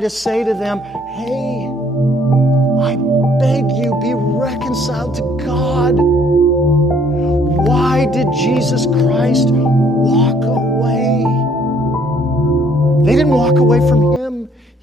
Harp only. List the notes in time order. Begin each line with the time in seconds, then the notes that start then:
0.25 G5
0.95 A5
2.32 G5
3.23 G5
3.92 A5
4.61 B5
5.99 A5
6.90 F5
7.58 G5
8.27 A5
9.65 G5
10.56 G5
11.25 A5
11.94 B5
13.32 A5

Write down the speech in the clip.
to say to them, Hey, I beg you, be reconciled to God? Why did Jesus Christ walk away? They didn't walk away from him,